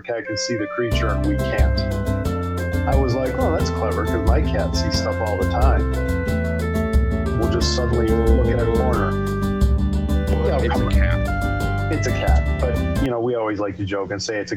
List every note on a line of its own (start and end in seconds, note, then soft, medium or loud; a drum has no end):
0.26 0.60 C5 medium
0.59 1.18 D5 medium
0.91 1.48 C2 medium
0.91 1.55 C3 medium
0.91 1.36 B3 medium
0.91 1.07 E4 medium
0.91 1.36 E4 medium
0.91 1.36 G4 medium
0.91 1.07 B4 medium
0.91 1.07 C5 medium
0.91 1.07 E5 medium
0.91 pandeiro medium
0.91 shaker medium
0.91 surdo medium
1.09 1.22 B4 soft
1.09 1.23 C5 soft
1.09 1.23 E5 soft
1.09 pandeiro soft
1.09 shaker soft
1.18 1.26 D5 medium
1.23 1.92 C5 medium
1.23 muted cavaquinho stroke soft
1.23 pandeiro medium
1.38 1.68 B3 medium
1.38 1.69 E4 medium
1.38 1.69 G4 medium
1.38 1.72 C5 medium
1.38 1.72 E5 medium
1.38 pandeiro medium
1.38 shaker medium
1.38 surdo soft
1.58 2.01 G2 medium
1.58 2.22 G2 soft
1.58 pandeiro medium
1.58 shaker medium
1.58 surdo loud
1.75 2.04 B3 medium
1.75 2.04 E4 medium
1.75 2.04 G4 medium
1.75 1.89 B4 soft
1.75 1.90 C5 soft
1.75 1.90 E5 soft
1.75 pandeiro soft
1.75 shaker soft
1.90 2.06 E4 soft
1.90 2.06 B4 soft
1.90 2.24 B4 medium
1.90 2.05 C5 soft
1.90 2.04 E5 soft
1.90 pandeiro medium
1.90 shaker medium
2.05 2.22 G2 medium
2.05 2.69 C4 medium
2.05 2.69 D4 medium
2.05 2.69 A4 medium
2.05 2.23 B4 medium
2.05 2.23 C5 medium
2.05 2.22 E5 medium
2.05 pandeiro medium
2.05 shaker medium
2.05 surdo soft
2.24 2.68 F2 medium
2.24 2.89 F3 soft
2.24 2.40 D4 medium
2.24 2.56 A4 medium
2.24 2.40 A4 medium
2.24 2.41 D5 medium
2.24 2.40 F5 medium
2.24 pandeiro medium
2.24 shaker medium
2.24 surdo medium
2.41 2.55 A4 soft
2.41 2.56 D5 soft
2.41 2.56 F5 soft
2.41 pandeiro soft
2.41 shaker soft
2.56 2.94 C5 medium
2.56 muted cavaquinho stroke soft
2.56 pandeiro medium
2.56 shaker medium
2.72 2.91 F2 medium
2.72 3.02 C4 medium
2.72 3.02 D4 medium
2.72 3.02 A4 medium
2.72 3.07 A4 soft
2.72 3.06 D5 medium
2.72 3.05 F5 medium
2.72 pandeiro medium
2.72 shaker medium
2.72 surdo soft
2.91 3.34 C2 medium
2.91 3.56 C3 medium
2.91 3.27 D5 medium
2.91 pandeiro medium
2.91 shaker medium
2.91 surdo medium
3.08 3.37 C4 medium
3.08 3.38 D4 medium
3.08 3.22 A4 soft
3.08 3.37 A4 medium
3.08 3.23 D5 soft
3.08 3.24 F5 soft
3.08 pandeiro soft
3.08 shaker soft
3.23 3.39 D4 soft
3.23 3.39 A4 soft
3.23 3.62 B4 medium
3.23 3.38 D5 soft
3.23 3.37 F5 medium
3.23 pandeiro medium
3.23 shaker medium
3.38 3.55 F2 medium
3.38 4.03 C4 medium
3.38 4.03 G4 medium
3.38 3.57 A4 medium
3.38 4.03 A4 medium
3.38 3.56 D5 medium
3.38 3.56 F5 medium
3.38 pandeiro medium
3.38 shaker medium
3.38 surdo soft
3.58 4.16 E2 medium
3.58 4.22 E3 medium
3.58 3.74 G4 medium
3.58 4.49 A4 medium
3.58 3.74 C5 medium
3.58 3.74 E5 medium
3.58 3.74 A5 medium
3.58 pandeiro medium
3.58 shaker medium
3.58 surdo medium
3.75 3.89 C5 soft
3.75 3.89 E5 soft
3.75 3.89 A5 soft
3.75 pandeiro soft
3.75 shaker soft
3.90 muted cavaquinho stroke soft
3.90 pandeiro medium
3.90 shaker medium
4.05 4.36 C4 medium
4.05 4.36 G4 medium
4.05 4.36 A4 medium
4.05 4.40 C5 medium
4.05 4.40 E5 medium
4.05 4.39 A5 medium
4.05 pandeiro medium
4.05 shaker medium
4.05 surdo soft
4.25 4.68 E2 medium
4.25 4.89 E3 medium
4.25 pandeiro medium
4.25 shaker medium
4.25 surdo loud
4.42 4.70 C4 medium
4.42 4.70 G4 medium
4.42 4.71 A4 medium
4.42 4.57 C5 soft
4.42 4.58 E5 soft
4.42 4.58 A5 soft
4.42 pandeiro soft
4.42 shaker soft
4.57 4.74 G4 soft
4.57 4.73 C5 soft
4.57 4.73 E5 soft
4.57 4.72 A5 soft
4.57 pandeiro medium
4.72 4.88 E2 medium
4.72 5.36 C4 medium
4.72 5.36 E4 medium
4.72 5.36 A4 medium
4.72 4.91 C5 medium
4.72 5.63 C5 medium
4.72 4.90 E5 medium
4.72 4.90 A5 medium
4.72 pandeiro medium
4.72 shaker medium
4.72 surdo soft
4.91 5.35 F2 loud
4.91 5.55 F3 soft
4.91 5.08 E4 medium
4.91 5.08 A4 medium
4.91 5.09 C5 medium
4.91 5.09 F5 medium
4.91 pandeiro medium
4.91 shaker medium
4.91 surdo medium
5.11 5.25 A4 soft
5.11 5.25 C5 soft
5.11 5.25 F5 soft
5.11 pandeiro soft
5.11 shaker soft
5.25 muted cavaquinho stroke soft
5.25 pandeiro medium
5.25 shaker medium
5.40 5.60 F2 medium
5.40 5.69 C4 medium
5.40 5.69 E4 medium
5.40 5.70 A4 medium
5.40 5.74 A4 medium
5.40 5.74 C5 medium
5.40 5.73 F5 medium
5.40 pandeiro medium
5.40 shaker medium
5.40 surdo soft
5.59 6.02 C2 medium
5.59 6.23 C3 medium
5.59 5.94 A4 medium
5.59 pandeiro medium
5.59 shaker medium
5.59 surdo medium
5.76 6.21 C4 medium
5.76 6.21 E4 medium
5.76 6.22 A4 medium
5.76 5.91 A4 soft
5.76 5.91 C5 soft
5.76 5.92 F5 soft
5.76 pandeiro soft
5.76 shaker soft
5.91 6.07 E4 soft
5.91 6.07 A4 soft
5.91 6.06 C5 medium
5.91 6.04 F5 medium
5.91 pandeiro medium
5.91 shaker medium
5.95 6.57 B4 loud
6.06 6.23 F2 medium
6.06 6.24 A4 medium
6.06 6.24 C5 medium
6.06 6.23 F5 medium
6.06 pandeiro medium
6.06 shaker medium
6.06 surdo soft
6.25 6.83 E2 medium
6.25 6.89 E3 medium
6.25 6.71 A3 medium
6.25 6.71 C#4 medium
6.25 6.41 G4 medium
6.25 6.71 G4 medium
6.25 6.42 A4 medium
6.25 6.42 C#5 medium
6.25 6.42 E5 medium
6.25 pandeiro medium
6.25 shaker medium
6.25 surdo medium
6.44 6.58 A4 soft
6.44 6.58 C#5 soft
6.44 6.58 E5 soft
6.44 pandeiro soft
6.44 shaker soft
6.58 7.23 A4 medium
6.58 muted cavaquinho stroke soft
6.58 pandeiro medium
6.58 shaker medium
6.73 7.03 A3 medium
6.73 7.03 C#4 medium
6.73 7.03 G4 medium
6.73 7.08 A4 medium
6.73 7.08 C#5 medium
6.73 7.07 E5 medium
6.73 pandeiro medium
6.73 shaker medium
6.73 surdo soft
6.93 7.36 E2 medium
6.93 7.57 E3 medium
6.93 pandeiro medium
6.93 shaker medium
6.93 surdo loud
7.10 7.38 A3 medium
7.10 7.39 C#4 medium
7.10 7.39 G4 medium
7.10 7.25 A4 soft
7.10 7.26 C#5 soft
7.10 7.25 E5 medium
7.10 pandeiro soft
7.10 shaker soft
7.26 7.61 G4 medium
7.26 7.41 G4 soft
7.26 7.42 A4 soft
7.26 7.41 C#5 soft
7.26 7.39 E5 medium
7.26 pandeiro medium
7.41 7.56 E2 medium
7.41 8.04 A3 medium
7.41 8.04 C4 medium
7.41 8.04 F4 medium
7.41 7.58 A4 medium
7.41 7.58 C#5 medium
7.41 7.57 E5 medium
7.41 pandeiro medium
7.41 shaker medium
7.41 surdo soft
7.60 8.03 D2 medium
7.60 8.24 D3 soft
7.60 7.75 D4 medium
7.60 7.92 F4 medium
7.60 7.76 A4 medium
7.60 7.76 C5 medium
7.60 7.76 F5 medium
7.60 pandeiro medium
7.60 shaker medium
7.60 surdo medium
7.78 7.92 A4 soft
7.78 7.92 C5 soft
7.78 7.93 F5 soft
7.78 pandeiro soft
7.78 shaker soft
7.93 8.24 A4 medium
7.93 muted cavaquinho stroke soft
7.93 pandeiro medium
8.08 8.27 D2 medium
8.08 8.37 A3 medium
8.08 8.37 C4 medium
8.08 8.37 F4 medium
8.08 8.43 A4 medium
8.08 8.42 C5 medium
8.08 8.41 F5 medium
8.08 pandeiro medium
8.08 shaker medium
8.08 surdo soft
8.27 8.69 A1 medium
8.27 8.91 A2 soft
8.27 8.62 B4 medium
8.27 pandeiro medium
8.27 shaker medium
8.27 surdo medium
8.44 8.72 A3 medium
8.44 8.72 C4 medium
8.44 8.72 F4 medium
8.44 8.60 A4 soft
8.44 8.60 C5 soft
8.44 8.60 F5 soft
8.44 pandeiro soft
8.44 shaker soft
8.59 8.76 D4 soft
8.59 8.97 A4 medium
8.59 8.76 A4 medium
8.59 8.75 C5 soft
8.59 8.74 F5 medium
8.59 pandeiro medium
8.73 8.90 D2 medium
8.73 9.37 G3 medium
8.73 9.37 B3 medium
8.73 9.37 D4 medium
8.73 8.92 A4 medium
8.73 8.92 C5 medium
8.73 8.91 F5 medium
8.73 pandeiro medium
8.73 shaker medium
8.73 surdo soft
8.93 9.51 G1 medium
8.93 9.57 G2 medium
8.93 9.09 D4 medium
8.93 9.10 G4 medium
8.93 9.85 G4 loud
8.93 9.10 B4 medium
8.93 9.10 D5 medium
8.93 pandeiro medium
8.93 shaker medium
8.93 surdo medium
9.11 9.26 G4 soft
9.11 9.26 B4 soft
9.11 9.27 D5 soft
9.11 pandeiro soft
9.11 shaker soft
9.27 muted cavaquinho stroke soft
9.27 pandeiro medium
9.27 shaker medium
9.41 9.70 G3 medium
9.41 9.71 B3 medium
9.41 9.71 D4 medium
9.41 9.76 G4 medium
9.41 9.75 B4 medium
9.41 9.75 D5 medium
9.41 pandeiro medium
9.41 shaker medium
9.41 surdo soft
9.59 10.03 D2 medium
9.59 10.24 D3 medium
9.59 pandeiro medium
9.59 shaker medium
9.59 surdo loud
9.77 10.05 G3 medium
9.77 10.05 B3 medium
9.77 10.05 D4 medium
9.77 9.93 G4 soft
9.77 9.93 B4 soft
9.77 9.93 D5 soft
9.77 pandeiro soft
9.77 shaker soft
9.93 10.09 D4 soft
9.93 10.10 G4 soft
9.93 10.08 B4 medium
9.93 10.07 D5 soft
9.93 pandeiro medium
10.07 10.24 D2 medium
10.07 10.20 G3 medium
10.07 10.20 B3 medium
10.07 10.20 D4 medium
10.07 10.26 G4 medium
10.07 10.26 B4 medium
10.07 10.89 B4 medium
10.07 10.25 D5 medium
10.07 pandeiro medium
10.07 shaker medium
10.07 surdo soft
10.27 10.70 D2 medium
10.27 10.91 G2 medium
10.27 10.72 G3 soft
10.27 10.72 B3 soft
10.27 10.43 D4 medium
10.27 10.72 D4 medium
10.27 10.43 G4 medium
10.27 10.44 B4 medium
10.27 10.44 D5 medium
10.27 pandeiro medium
10.27 shaker medium
10.27 surdo medium
10.45 10.61 G4 soft
10.45 10.61 B4 soft
10.45 10.61 D5 soft
10.45 pandeiro soft
10.45 shaker soft
10.59 muted cavaquinho stroke soft
10.59 pandeiro medium
10.74 10.93 G1 medium
10.74 11.04 G3 medium
10.74 11.04 B3 medium
10.74 11.04 D4 medium
10.74 11.10 G4 medium
10.74 11.10 B4 medium
10.74 11.09 D5 medium
10.74 pandeiro medium
10.74 shaker medium
10.74 surdo soft
10.88 10.97 E5 medium
10.93 11.25 A1 medium
10.93 11.58 D3 medium
10.93 11.27 D5 medium
10.93 pandeiro medium
10.93 shaker medium
10.93 surdo loud
11.11 11.39 G3 medium
11.11 11.40 B3 medium
11.11 11.40 D4 medium
11.11 11.26 G4 soft
11.11 11.27 B4 soft
11.11 11.27 D5 medium
11.11 pandeiro soft
11.11 shaker soft
11.25 11.58 G1 medium
11.25 11.43 D4 medium
11.25 11.43 G4 medium
11.25 11.42 B4 medium
11.25 11.41 D5 soft
11.25 11.91 F5 loud
11.25 pandeiro medium
11.25 shaker medium
11.42 12.05 F3 medium
11.42 12.05 B3 medium
11.42 12.05 D4 medium
11.42 11.60 G4 medium
11.42 11.59 B4 medium
11.42 11.59 D5 medium
11.42 pandeiro medium
11.42 shaker medium
11.42 surdo soft
11.60 12.18 G1 medium
11.60 12.25 G2 medium
11.60 11.77 F4 medium
11.60 11.77 G4 medium
11.60 11.77 B4 medium
11.60 11.77 D5 medium
11.60 pandeiro medium
11.60 shaker medium
11.60 surdo medium
11.78 11.93 G4 soft
11.78 11.94 B4 soft
11.78 11.94 D5 soft
11.78 pandeiro soft
11.78 shaker soft
11.92 12.63 E5 medium
11.92 muted cavaquinho stroke soft
11.92 pandeiro medium
12.08 12.38 F3 medium
12.08 12.38 B3 medium
12.08 12.38 D4 medium
12.08 12.43 G4 medium
12.08 12.43 B4 medium
12.08 12.42 D5 medium
12.08 pandeiro medium
12.08 shaker medium
12.08 surdo soft
12.27 12.71 D2 medium
12.27 12.92 D3 medium
12.27 pandeiro medium
12.27 shaker medium
12.27 surdo loud
12.46 12.73 F3 medium
12.46 12.74 B3 medium
12.46 12.74 D4 medium
12.46 12.60 G4 soft
12.46 12.61 B4 soft
12.46 12.61 D5 soft
12.46 pandeiro soft
12.46 shaker soft
12.59 12.76 F4 soft
12.59 12.77 G4 soft
12.59 12.76 B4 soft
12.59 12.98 D5 medium
12.59 12.75 D5 soft
12.59 pandeiro medium
12.74 12.91 E2 medium
12.74 13.06 G3 medium
12.74 13.06 C4 medium
12.74 13.06 E4 medium
12.74 12.93 B4 medium
12.74 12.93 D5 medium
12.74 pandeiro medium
12.74 shaker medium
12.74 surdo soft
12.79 12.94 G4 medium
12.95 13.06 A1 medium
12.95 13.06 A2 soft
12.95 13.06 G4 medium
12.95 13.06 C5 medium
12.95 13.06 E5 medium
12.95 13.06 A5 medium
12.95 pandeiro medium
12.95 shaker medium
12.95 surdo medium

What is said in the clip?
cat can see the creature and we can't. I was like, oh, that's clever because my cat sees stuff all the time. We'll just suddenly look in a corner. Well, Yeah, it's come- a cat. It's a cat, but you know we always like to joke and say it's a